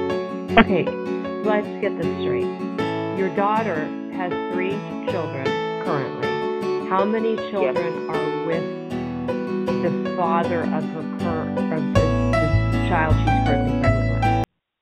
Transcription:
Already playing: F#2 C#3 C#4 F#4 A4
0.10 F#3 A3 C#4 F#4 C#5
0.29 F#3 A3 C#4 F#4
0.48 F#2 C#3 F#3 A3 C#4 F#4
0.67 F#3 A3 C#4 F#4
0.87 B4
1.05 F#3 A3 C#4 F#4
1.24 C#5
1.44 F#3 A3 C#4 F#4
1.63 F#3 A3 C#4 F#4
1.82 F#3 A3 C#4 F#4
2.02 F#2 C#3 F#3 A3 C#4 F#4
2.40 F#3 A3 C#4 F#4
2.59 F#3 A3 C#4 F#4
2.78 A2 E3 A3 C#4 E4 A4
3.17 E3 A3 C#4 E4
3.36 A3 C#4 E4
3.55 A2 E3 A3 C#4 E4
3.74 A3 C#4 E4
4.12 A3 C#4 E4
4.31 A4
4.51 A3 C#4 E4
4.70 E3 A3 C#4 E4
4.90 A3 C#4 E4
5.07 A2 E3 A3 C#4 E4 B4
5.45 E3 A3 C#4 E4 A4
5.85 D3 A3 D4 F#4
6.23 D3 A3 D4 F#4 A4
6.41 A3 D4 F#4
6.61 D3 A3 D4 F#4
6.80 A3 D4 F#4
6.99 B4
7.18 A3 D4 F#4
7.38 C#5
7.56 A3 D4 F#4
7.75 D3 A3 D4 F#4 B4
7.94 A3 D4 F#4
8.13 D3 A3 D4 F#4 A4
8.52 E3 G3 B3 F#4 C#5
8.90 E2 B2 E3 G3 B3 F#4
9.28 E3 G3 B3 F#4 B4
9.47 E3 G3 B3 F#4
9.66 E2 B2 E3 G3 B3 F#4 B4
9.85 E3 G3 B3 F#4
10.05 C#5
10.24 E3 G3 B3 F#4
10.43 G2 D3 G3 B3 D4 G4 B4
10.62 G3 B3 D4 G4
10.80 G3 B3 D4 G4
11.00 G3 B3 D4 G4
11.19 G2 D3 G3 B3 D4 G4
11.57 G3 B3 D4 G4 B4
11.76 G3 B3 D4 G4
11.95 A1 A2 E3 B3 C#4 E4 A4 C#5
12.33 E3 B3 C#4 E4 E5
12.53 A1
12.72 A2 E3 B3 C#4 E4
13.10 A1 E3 B3 C#4 E4
13.27 C#4 E4 G5
13.31 B3
13.46 B3 A4 C#5 F#5
13.67 B3 C#4 E4
13.84 A1 E5
14.22 A2 E3 B3 C#4 E4 G5

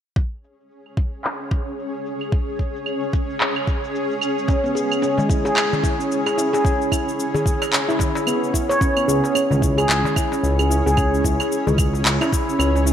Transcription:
0.16 C#4 G#4 C#5, kick
0.44 cabasa
0.60 cabasa
0.71 cabasa
0.86 cabasa, claves
0.97 kick
1.14 cabasa
1.24 clap, cabasa
1.41 cabasa
1.51 kick, cabasa, claves
1.68 cabasa
1.79 cabasa
1.95 cabasa
2.06 cabasa
2.21 cabasa, claves
2.32 kick, cabasa
2.49 cabasa
2.59 kick, cabasa
2.76 cabasa
2.86 cabasa, claves
3.03 cabasa
3.13 kick, cabasa
3.30 cabasa
3.41 clap, cabasa
3.56 cabasa, claves
3.67 kick, cabasa
3.84 cabasa
3.95 cabasa
4.11 cabasa
4.21 cabasa, claves
4.39 cabasa
4.48 C#4, kick, darbuka ka, cabasa
4.64 B3, cabasa
4.75 G#4, cabasa
4.92 cabasa, claves
5.02 C#4, cabasa
5.18 G#3, darbuka dum, cabasa
5.29 E4, kick, cabasa
5.45 G#4, darbuka tek, cabasa
5.56 clap, cabasa, claves
5.73 darbuka ka, darbuka tek, darbuka dum, cabasa
5.83 E4, kick, cabasa
5.99 C#4, cabasa
6.12 cabasa
6.26 G#4, darbuka tek, cabasa, claves
6.38 E4, darbuka ka, cabasa
6.53 G#4, darbuka tek, cabasa
6.65 C#4, kick, darbuka ka, cabasa
6.82 cabasa
6.92 E4, kick, darbuka ka, cabasa, claves
7.09 cabasa
7.20 cabasa
7.34 G#4, darbuka dum, cabasa
7.46 kick, cabasa
7.62 darbuka tek, cabasa, claves
7.73 clap, cabasa
7.88 E4, darbuka ka, cabasa
7.99 kick, darbuka tek, darbuka dum, cabasa
8.15 darbuka tek, cabasa
8.27 B3, cabasa, claves
8.44 cabasa
8.54 E4, kick, cabasa
8.69 C#5, darbuka tek, cabasa
8.81 C#4 G#4 C#5, kick, cabasa
8.97 B3, cabasa, claves
9.08 C#2 G#4, cabasa
9.24 darbuka ka, cabasa
9.35 C#4, cabasa, claves
9.51 C#2 G#3, darbuka dum, cabasa
9.62 E4, kick, cabasa
9.78 G#4, darbuka ka, cabasa, claves
9.89 C#2, clap, cabasa
10.04 darbuka tek, darbuka dum, cabasa
10.16 E4, kick, cabasa, claves
10.32 C#4, darbuka tek, cabasa
10.43 C#2, cabasa
10.59 G#4, cabasa, claves
10.70 E4, cabasa
10.86 C#2 G#4, cabasa
10.97 C#4, kick, cabasa, claves
11.14 cabasa
11.24 C#2 E4, kick, cabasa
11.40 darbuka ka, cabasa, claves
11.52 cabasa
11.67 C#2 G#4, darbuka dum, cabasa
11.78 kick, cabasa, claves
11.93 darbuka ka, cabasa
12.05 C#2, clap, cabasa
12.21 E4, darbuka tek, cabasa, claves
12.32 kick, darbuka ka, cabasa
12.49 cabasa
12.59 C#2 C#4, darbuka tek, cabasa, claves
12.76 darbuka ka, cabasa
12.86 E4, cabasa

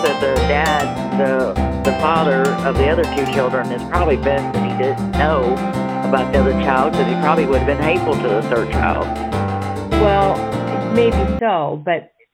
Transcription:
Already playing: A#2
0.06 F3 A3 D4 C5, pandeiro, tamborim
0.20 A#2, pandeiro, maracas, surdo
0.36 F2 F3 A#4, pandeiro, tamborim, maracas, surdo
0.52 pandeiro, maracas
0.65 F3 A3 D4 D5, pandeiro, tamborim, maracas, surdo
0.80 B2 E5, pandeiro, tamborim, maracas
0.96 C3 G3 C4 E4, pandeiro, maracas, surdo
1.11 G3 C4 E4, pandeiro, tamborim, maracas
1.25 pandeiro, maracas
1.40 pandeiro, maracas, surdo
1.56 G2 C3 G3 C4 E4, pandeiro, tamborim, maracas, surdo
1.71 pandeiro, maracas
1.85 G3 C4 E4 C5, pandeiro, tamborim, maracas, surdo
1.99 E3, pandeiro, tamborim, maracas, surdo
2.15 F3 A3 C4 G4, pandeiro, tamborim, maracas, surdo
2.31 pandeiro, tamborim, maracas
2.44 A3 C4 G4 D5, pandeiro, tamborim
2.58 F3, pandeiro, maracas, surdo
2.75 C3, pandeiro, tamborim, maracas, surdo
2.90 A3 C4 G4, pandeiro, maracas
3.04 C5, pandeiro, tamborim, maracas, surdo
3.17 C3 F4, pandeiro, tamborim, maracas
3.26 G4
3.33 C3 F3 A3 C4 F4 G4, pandeiro, maracas, surdo
3.50 pandeiro, tamborim, maracas
3.64 A3 C4 G4, pandeiro, maracas
3.78 pandeiro, maracas, surdo
3.94 C3 D3, pandeiro, tamborim, maracas, surdo
4.10 A3 C4 G4, pandeiro, maracas
4.23 C3, pandeiro, tamborim, surdo
4.38 pandeiro, tamborim, maracas, surdo
4.54 A#2 G3 D4 F4, pandeiro, tamborim, maracas, surdo
4.70 pandeiro, tamborim, maracas
4.83 pandeiro, tamborim
4.97 G3 D4 F4, pandeiro, maracas, surdo
5.13 F3 F4, pandeiro, tamborim, maracas, surdo
5.29 D4, pandeiro, maracas
5.43 G3 C4 D4 F4, pandeiro, tamborim, surdo
5.57 G3, pandeiro, tamborim, maracas
5.73 C3 G3 D4 E4, pandeiro, maracas, surdo
5.89 pandeiro, tamborim, maracas
6.02 G3 D4 E4, pandeiro, maracas
6.17 C3, pandeiro, maracas, surdo
6.33 E3 G3, pandeiro, tamborim, maracas, surdo
6.49 G3 D4 E4, pandeiro, maracas
6.63 pandeiro, tamborim, surdo
6.77 A3 C4 F4, pandeiro, tamborim, maracas, surdo
6.93 F3 C4, pandeiro, tamborim, maracas, surdo
7.09 D4, pandeiro, tamborim, maracas
7.22 C4, pandeiro, tamborim, maracas
7.36 A3 C4 F4, pandeiro, maracas, surdo
7.52 C3, pandeiro, tamborim, maracas, surdo
7.68 C4, pandeiro, maracas
7.81 A3 C4 F4, pandeiro, tamborim, maracas, surdo
7.96 A2, pandeiro, tamborim, maracas
8.12 D3 A3 C4 F4, pandeiro, maracas, surdo
8.28 D4, pandeiro, tamborim, maracas
8.42 A3 C4 F4, pandeiro, maracas
8.56 D3, pandeiro, maracas, surdo
8.72 A2 D4, pandeiro, tamborim, maracas, surdo
8.88 A3 C4 F4, pandeiro, maracas
9.02 pandeiro, tamborim, surdo
9.16 pandeiro, tamborim, maracas, surdo
9.32 G2 G3 A#3 D4 A4, pandeiro, tamborim, maracas, surdo
9.48 pandeiro, tamborim, maracas
9.62 pandeiro, tamborim, maracas
9.75 A#3 D4 A4, pandeiro, maracas, surdo
9.91 D3 E4, pandeiro, tamborim, maracas, surdo
10.07 D4, pandeiro, maracas
10.21 A#3 C4 D4 A4, pandeiro, tamborim, maracas, surdo
10.35 A2, pandeiro, tamborim, maracas
10.52 A#2 F3 A3 D4, pandeiro, maracas, surdo
10.67 pandeiro, tamborim, maracas
10.81 F3 A3 D4, pandeiro
10.95 A#2, pandeiro, maracas, surdo
11.12 F2 G3, pandeiro, tamborim, maracas, surdo
11.27 F3 A3 D4, pandeiro, maracas

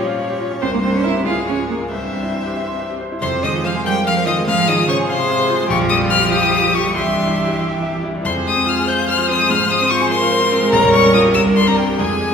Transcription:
Already playing: A#2 F3 G3 C#4 F4 G4
0.00 F3 C#5
0.09 F5
0.20 C#5
0.30 G4
0.40 F4
0.51 C#4
0.61 C2 A#3 C4 C5
0.72 G2 A#3 A#4
0.82 G3 C4 C5
0.93 C4 C#4 C#5
1.04 E4 A#4 E5
1.14 G4
1.25 C#2 G#3 F4 G#4 F5
1.36 G#2
1.46 F3 C#4 C#5
1.58 F4
1.68 A#3 G#4 A#4
1.81 F4
1.91 C2 E3 C4 C5 E5
2.02 G2
2.13 G3
2.23 E4
2.35 C5
2.46 G4
2.56 E5
2.68 C6
2.79 E5
2.90 G4
3.01 C5
3.12 E4
3.21 F2 C3 C5 C6
3.33 C3
3.43 D#3 G#3 D#5 D#6
3.54 F4
3.64 F3 C5 F5 F6
3.75 G#4
3.85 G3 A#4 F5 G5 G6
3.96 C6
4.06 F3 F5 F6
4.17 C5
4.26 D#3 F4 D#5 D#6
4.38 G#3
4.47 G#2 F3 G#4 F5 F6
4.58 F3
4.67 D#3 G#3 D#5 D#6
4.78 F4
4.86 C#3 C5 C#5 C#6
4.99 G#4
5.07 C3 C5 F5 C6
5.19 C6
5.30 F5
5.40 C5
5.50 F4
5.60 G#3
5.69 A#1 F3 F4 G4 C#6
5.80 F2
5.89 G3 D#6
6.01 F4
6.10 G4 F6
6.20 F4
6.31 G4 F5 D#6
6.42 G5
6.52 F5
6.63 G4
6.74 F4 C#6
6.84 G3
6.94 C2 E3 G4 E5 C6
7.06 G2
7.16 G3
7.27 E4
7.38 G4
7.49 E4
7.59 E5
7.71 G5
7.82 E5
7.93 G4
8.04 E4
8.15 G3
8.24 F2 F3 G#4 C5 C6
8.35 C3
8.46 G#3 D#6
8.56 C4
8.66 F4 F6
8.76 G#4
8.87 C5 G6
8.98 F5
9.08 C5 F6
9.18 F4
9.29 C4 D#6
9.39 G#3
9.50 G#2 C5 F6
9.60 F3
9.71 G#3 D#6
9.81 C4
9.90 F4 C#6
10.01 G#4
10.10 A#4 C5 C6
10.22 F5
10.32 C5
10.41 F4
10.52 C4
10.62 G#3
10.72 A#1 G3 C#5 A#5
10.83 F2
10.93 G3 C#6
11.03 C#4
11.14 F4 D#6
11.25 G4
11.34 C2 G3 A#4 E6
11.46 G2
11.56 G3 C6
11.66 C4 A#5
11.77 A#4 G5
11.88 G4
11.98 F2 G#3 G#4 G#5
12.10 C3
12.21 G#3

